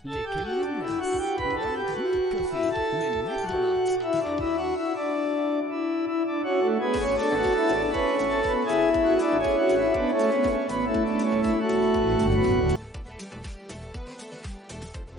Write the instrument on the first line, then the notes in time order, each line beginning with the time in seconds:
pipe organ
0.08 A4
0.26 G4
0.45 F#4
0.62 D4
0.82 E4
1.00 F#4
1.19 G4
1.38 B4
1.57 A4
1.76 G4
1.96 F#4
2.52 E4
2.72 A4
3.28 G4
3.46 F#4
4.04 E4
4.22 D4
4.40 E4
4.58 F#4
4.77 E4
4.96 D4
5.70 E4
6.07 E4
6.27 D4
6.44 C#4 F#4
6.62 A3
6.81 B3 G#4
7.00 C#4
7.18 D4 A4
7.38 F#4
7.56 E4
7.75 D4
7.92 C#4 B4
8.30 A4
8.48 B3
8.66 E4 G#4
9.04 F#4
9.21 D4 E4
9.40 C#4 G#4
9.58 F#4
9.77 E4
9.95 B3 D4
10.13 A3 C#4
10.30 B3
10.50 C#4
10.69 B3
10.87 A3 E4
11.05 D4
11.24 C#4
11.42 E4
11.61 A3 F#4
11.99 A1 A2
12.17 G1 G2
12.36 F#1 F#2 B3
12.55 D1 D2